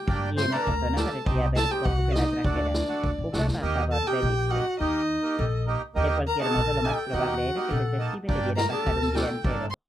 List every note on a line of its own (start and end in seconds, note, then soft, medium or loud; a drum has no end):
0.07 0.43 G2 medium
0.07 0.29 A#3 medium
0.07 0.30 D4 medium
0.07 0.30 G4 medium
0.07 kick medium
0.36 0.52 C5 medium
0.36 0.54 C6 medium
0.36 snare medium
0.50 0.74 A#3 medium
0.50 0.74 D4 medium
0.50 0.74 A4 medium
0.50 0.96 A#4 medium
0.50 1.00 A#5 medium
0.50 snare soft
0.67 1.03 D2 loud
0.67 kick medium
0.96 1.11 A#3 medium
0.96 1.11 D4 medium
0.96 1.12 G4 medium
0.96 1.24 A4 medium
0.96 1.27 A5 medium
0.96 snare medium
1.24 1.62 C2 medium
1.24 1.47 C4 medium
1.24 1.48 D#4 medium
1.24 1.48 G4 medium
1.24 kick medium
1.56 1.73 A4 medium
1.56 1.73 A5 loud
1.56 snare medium
1.70 1.93 C4 medium
1.70 1.93 D#4 medium
1.70 1.93 G4 medium
1.70 1.88 G4 medium
1.70 1.86 G5 medium
1.85 2.21 C2 medium
1.85 2.18 F#4 medium
1.85 2.15 F#5 medium
1.85 kick medium
2.13 2.29 C4 medium
2.13 2.30 D#4 medium
2.13 2.45 D#4 medium
2.13 2.30 G4 medium
2.13 2.46 D#5 medium
2.13 snare medium
2.44 2.80 D2 medium
2.44 2.66 A3 medium
2.44 2.67 D4 medium
2.44 2.54 D4 medium
2.44 2.67 F#4 medium
2.44 3.33 D5 medium
2.44 kick medium
2.53 2.60 D#4 medium
2.58 3.33 D4 medium
2.74 snare medium
2.87 3.10 A3 medium
2.87 3.10 D4 medium
2.87 3.11 F#4 medium
3.04 3.12 D2 medium
3.04 kick medium
3.18 3.31 A1 medium
3.32 3.46 C2 medium
3.32 3.47 A3 medium
3.32 3.47 D4 medium
3.32 3.48 F#4 medium
3.32 snare medium
3.48 3.61 D2 medium
3.48 snare medium
3.61 3.98 D#2 medium
3.61 3.84 A#3 medium
3.61 3.84 D#4 medium
3.61 3.84 G4 loud
3.91 4.05 A4 medium
3.91 4.09 A5 loud
4.05 4.28 A#3 medium
4.05 4.28 D#4 medium
4.05 4.29 G4 medium
4.05 4.53 G4 medium
4.05 4.52 G5 medium
4.22 4.57 A#1 loud
4.49 4.64 A#3 medium
4.49 4.64 D#4 medium
4.49 4.79 F#4 medium
4.49 4.65 G4 medium
4.49 4.78 F#5 medium
4.79 5.15 D#2 medium
4.79 5.01 A#3 medium
4.79 5.34 D#4 medium
4.79 5.02 D#4 medium
4.79 5.02 G4 medium
4.79 5.63 D#5 medium
5.22 5.45 A#3 medium
5.22 5.45 D#4 medium
5.22 5.46 G4 medium
5.39 5.74 A#1 loud
5.39 5.66 A4 medium
5.66 5.81 A#3 medium
5.66 5.82 D#4 medium
5.66 5.82 G4 medium
5.95 6.31 D#2 medium
5.95 6.18 A#3 loud
5.95 6.18 D#4 medium
5.95 6.18 G4 loud
6.27 6.40 A#4 medium
6.27 6.40 A#5 loud
6.39 6.61 A#3 medium
6.39 6.62 D#4 medium
6.39 6.62 F#4 medium
6.39 7.03 A4 medium
6.39 6.86 A5 loud
6.55 6.90 A#1 loud
6.83 6.98 A#3 medium
6.83 6.98 D#4 medium
6.83 6.99 G4 medium
6.83 7.16 G5 medium
7.07 7.14 G4 medium
7.12 7.48 D#2 medium
7.12 7.34 A#3 medium
7.12 7.34 D#4 medium
7.12 7.73 F#4 medium
7.12 7.35 G4 medium
7.12 8.01 F#5 medium
7.55 7.78 A#3 medium
7.55 7.78 D#4 medium
7.55 7.78 G4 medium
7.71 8.06 A#1 loud
7.71 8.00 A4 medium
7.98 8.14 A#3 medium
7.98 8.14 D#4 medium
7.98 8.14 A4 medium
8.27 8.64 G2 medium
8.27 8.50 A#3 medium
8.27 8.50 D4 medium
8.27 8.51 G4 loud
8.27 kick medium
8.56 8.71 A#4 medium
8.56 8.69 A#5 loud
8.56 snare medium
8.70 8.93 A#3 medium
8.70 8.94 D4 medium
8.70 8.94 G4 medium
8.70 9.40 A4 medium
8.70 9.17 A5 medium
8.87 9.21 D2 medium
8.87 kick medium
9.01 snare soft
9.14 9.29 A#3 medium
9.14 9.30 D4 medium
9.14 9.30 F#4 medium
9.14 9.44 G5 medium
9.14 snare medium
9.44 9.74 G2 medium
9.44 9.66 A#3 medium
9.44 9.66 D4 medium
9.44 9.66 A4 medium
9.44 kick medium
9.71 9.74 C6 loud